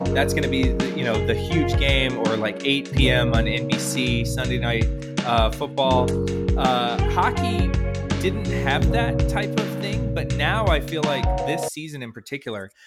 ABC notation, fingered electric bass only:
X:1
M:4/4
L:1/16
Q:"Swing 16ths" 1/4=82
K:Blyd
V:1 name="Fingered electric bass" clef=bass
F,,,3 z3 E,,,2 F,,,2 z6 | B,,,3 z3 A,,,2 B,,,2 z6 | F,,,3 z3 F,,,2 F,,2 F,,,2 F,,,2 A,,,2 | B,,,3 z3 A,,,2 B,,,2 z6 |]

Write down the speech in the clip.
That's going to be the, you know the huge game, or like 8 p.m. on NBC Sunday night uh, football. Uh, hockey didn't have that type of thing. But now I feel like this season in particular,